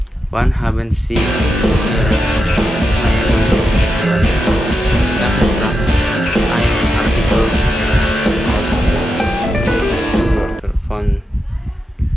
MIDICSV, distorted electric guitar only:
0, 0, Header, 1, 3, 480
1, 0, Start_track
1, 0, Tempo, 471698
1, 1197, Time_signature, 4, 2, 24, 8
1, 10781, End_track
2, 0, Start_track
2, 0, Title_t, "Distorted electric guitar"
2, 0, Program_c, 0, 30
2, 1174, Note_on_c, 0, 40, 92
2, 1185, Note_on_c, 0, 47, 103
2, 1192, Note_on_c, 0, 52, 102
2, 1416, Note_off_c, 0, 40, 0
2, 1421, Note_on_c, 0, 43, 99
2, 1423, Note_off_c, 0, 47, 0
2, 1427, Note_off_c, 0, 52, 0
2, 1427, Note_on_c, 0, 50, 106
2, 1431, Note_on_c, 0, 55, 115
2, 1901, Note_off_c, 0, 43, 0
2, 1904, Note_off_c, 0, 50, 0
2, 1906, Note_off_c, 0, 55, 0
2, 1908, Note_on_c, 0, 40, 70
2, 1912, Note_on_c, 0, 47, 77
2, 2104, Note_off_c, 0, 40, 0
2, 2106, Note_off_c, 0, 47, 0
2, 2151, Note_on_c, 0, 50, 100
2, 2160, Note_on_c, 0, 57, 99
2, 2164, Note_on_c, 0, 62, 98
2, 2386, Note_off_c, 0, 50, 0
2, 2391, Note_off_c, 0, 57, 0
2, 2393, Note_off_c, 0, 62, 0
2, 2618, Note_on_c, 0, 40, 95
2, 2637, Note_on_c, 0, 47, 104
2, 2637, Note_on_c, 0, 52, 117
2, 2860, Note_off_c, 0, 40, 0
2, 2864, Note_off_c, 0, 47, 0
2, 2868, Note_on_c, 0, 50, 101
2, 2869, Note_off_c, 0, 52, 0
2, 2879, Note_on_c, 0, 57, 92
2, 2890, Note_on_c, 0, 62, 98
2, 3344, Note_off_c, 0, 50, 0
2, 3350, Note_off_c, 0, 57, 0
2, 3352, Note_on_c, 0, 40, 92
2, 3355, Note_off_c, 0, 62, 0
2, 3360, Note_on_c, 0, 47, 101
2, 3367, Note_on_c, 0, 52, 104
2, 3585, Note_off_c, 0, 40, 0
2, 3589, Note_on_c, 0, 43, 86
2, 3590, Note_off_c, 0, 47, 0
2, 3594, Note_off_c, 0, 52, 0
2, 3595, Note_on_c, 0, 50, 101
2, 3602, Note_on_c, 0, 55, 100
2, 3811, Note_off_c, 0, 50, 0
2, 3815, Note_on_c, 0, 45, 95
2, 3818, Note_off_c, 0, 55, 0
2, 3822, Note_on_c, 0, 52, 97
2, 3825, Note_off_c, 0, 43, 0
2, 3835, Note_on_c, 0, 57, 97
2, 4058, Note_off_c, 0, 45, 0
2, 4061, Note_off_c, 0, 52, 0
2, 4068, Note_off_c, 0, 57, 0
2, 4306, Note_on_c, 0, 40, 100
2, 4311, Note_on_c, 0, 47, 98
2, 4322, Note_on_c, 0, 52, 90
2, 4771, Note_off_c, 0, 47, 0
2, 4783, Note_off_c, 0, 40, 0
2, 4783, Note_on_c, 0, 47, 92
2, 4787, Note_off_c, 0, 52, 0
2, 4791, Note_on_c, 0, 54, 104
2, 4798, Note_on_c, 0, 59, 107
2, 5022, Note_off_c, 0, 47, 0
2, 5026, Note_off_c, 0, 54, 0
2, 5029, Note_off_c, 0, 59, 0
2, 5029, Note_on_c, 0, 40, 92
2, 5037, Note_on_c, 0, 47, 103
2, 5044, Note_on_c, 0, 52, 115
2, 5258, Note_off_c, 0, 40, 0
2, 5262, Note_on_c, 0, 43, 106
2, 5266, Note_off_c, 0, 47, 0
2, 5271, Note_on_c, 0, 50, 107
2, 5272, Note_off_c, 0, 52, 0
2, 5282, Note_on_c, 0, 55, 118
2, 5741, Note_off_c, 0, 43, 0
2, 5745, Note_off_c, 0, 50, 0
2, 5751, Note_off_c, 0, 55, 0
2, 5757, Note_on_c, 0, 40, 62
2, 5760, Note_on_c, 0, 47, 80
2, 5948, Note_off_c, 0, 40, 0
2, 5949, Note_off_c, 0, 47, 0
2, 5977, Note_on_c, 0, 50, 101
2, 5988, Note_on_c, 0, 62, 107
2, 5990, Note_on_c, 0, 57, 98
2, 6218, Note_off_c, 0, 50, 0
2, 6224, Note_off_c, 0, 62, 0
2, 6225, Note_off_c, 0, 57, 0
2, 6467, Note_on_c, 0, 40, 103
2, 6473, Note_on_c, 0, 47, 108
2, 6480, Note_on_c, 0, 52, 120
2, 6701, Note_off_c, 0, 47, 0
2, 6703, Note_off_c, 0, 40, 0
2, 6705, Note_on_c, 0, 50, 94
2, 6710, Note_off_c, 0, 52, 0
2, 6716, Note_on_c, 0, 57, 99
2, 6716, Note_on_c, 0, 62, 106
2, 7180, Note_off_c, 0, 50, 0
2, 7182, Note_on_c, 0, 40, 93
2, 7185, Note_on_c, 0, 47, 105
2, 7188, Note_off_c, 0, 57, 0
2, 7188, Note_off_c, 0, 62, 0
2, 7197, Note_on_c, 0, 52, 116
2, 7408, Note_off_c, 0, 40, 0
2, 7412, Note_on_c, 0, 43, 88
2, 7417, Note_off_c, 0, 47, 0
2, 7421, Note_on_c, 0, 50, 98
2, 7427, Note_off_c, 0, 52, 0
2, 7431, Note_on_c, 0, 55, 98
2, 7654, Note_off_c, 0, 50, 0
2, 7656, Note_off_c, 0, 43, 0
2, 7664, Note_off_c, 0, 55, 0
2, 7666, Note_on_c, 0, 50, 94
2, 7668, Note_on_c, 0, 57, 95
2, 7682, Note_on_c, 0, 62, 96
2, 8613, Note_on_c, 0, 40, 101
2, 8617, Note_off_c, 0, 50, 0
2, 8621, Note_on_c, 0, 47, 93
2, 8624, Note_off_c, 0, 57, 0
2, 8629, Note_on_c, 0, 52, 102
2, 8632, Note_off_c, 0, 62, 0
2, 8849, Note_off_c, 0, 40, 0
2, 8861, Note_off_c, 0, 47, 0
2, 8862, Note_on_c, 0, 40, 82
2, 8865, Note_off_c, 0, 52, 0
2, 8878, Note_on_c, 0, 47, 96
2, 8878, Note_on_c, 0, 52, 97
2, 9332, Note_off_c, 0, 47, 0
2, 9343, Note_off_c, 0, 40, 0
2, 9343, Note_off_c, 0, 52, 0
2, 9344, Note_on_c, 0, 47, 75
2, 9347, Note_on_c, 0, 54, 93
2, 9359, Note_on_c, 0, 59, 92
2, 9572, Note_off_c, 0, 47, 0
2, 9580, Note_on_c, 0, 40, 62
2, 9584, Note_on_c, 0, 47, 74
2, 9586, Note_off_c, 0, 54, 0
2, 9591, Note_off_c, 0, 59, 0
2, 9782, Note_off_c, 0, 40, 0
2, 9784, Note_off_c, 0, 47, 0
2, 9816, Note_on_c, 0, 40, 90
2, 9820, Note_on_c, 0, 47, 97
2, 9825, Note_on_c, 0, 52, 108
2, 10058, Note_off_c, 0, 47, 0
2, 10061, Note_off_c, 0, 40, 0
2, 10062, Note_on_c, 0, 50, 90
2, 10065, Note_off_c, 0, 52, 0
2, 10069, Note_on_c, 0, 57, 91
2, 10073, Note_on_c, 0, 62, 97
2, 10304, Note_off_c, 0, 50, 0
2, 10307, Note_off_c, 0, 57, 0
2, 10310, Note_off_c, 0, 62, 0
2, 10781, End_track
3, 0, Start_track
3, 0, Title_t, "Muted distorted electric guitar strokes"
3, 2393, Note_on_c, 9, 29, 60
3, 2495, Note_off_c, 9, 29, 0
3, 4056, Note_on_c, 9, 29, 65
3, 4157, Note_off_c, 9, 29, 0
3, 6230, Note_on_c, 9, 29, 60
3, 6332, Note_off_c, 9, 29, 0
3, 10781, End_track
0, 0, End_of_file